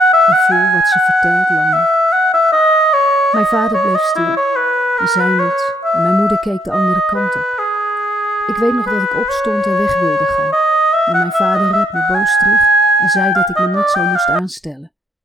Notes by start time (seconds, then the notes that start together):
Already playing: F#5
0.13 E5
0.33 F#5
0.52 G#5
0.92 F#5
1.73 E5
2.12 F#5
2.33 E5
2.52 D#5
2.93 C#5
3.34 D#5
3.74 C#5
3.95 D#5
4.15 E4
4.37 C#5
4.56 B4
4.98 A#4
5.20 B4
5.39 C#5
5.84 E5
6.71 D#5
7.15 B4
7.58 G#4
8.86 B4
9.29 C#5
10.52 D#5
10.93 E5
11.14 F#5
11.34 E5
11.55 D#5
11.73 E5
11.95 F#5
12.15 G#5
13.16 G5
13.35 F5
13.56 D#5
13.75 D5
13.95 G5
14.16 F5
14.35 D#5